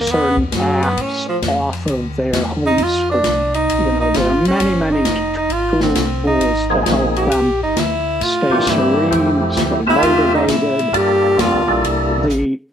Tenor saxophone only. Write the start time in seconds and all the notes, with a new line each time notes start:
Already playing: A#3
0.10 B3
0.39 D3
0.55 F#3
0.83 B3
1.01 C#4
1.29 F3
2.66 D#4
2.83 F4
3.11 D4
3.55 D#4
4.00 D#4
4.17 F4
4.48 C#4
4.92 D#4
5.37 D#4
5.52 F4
5.82 C4
6.27 D#4
7.17 G4
7.63 D#4
7.80 E4
8.23 F4
8.70 E4
9.90 F4
10.34 D#4
10.50 E4
10.96 G4
11.41 F4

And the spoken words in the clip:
certain apps off of their home screen. You know, there are many, many tools to help them stay serene, stay motivated. Uh, the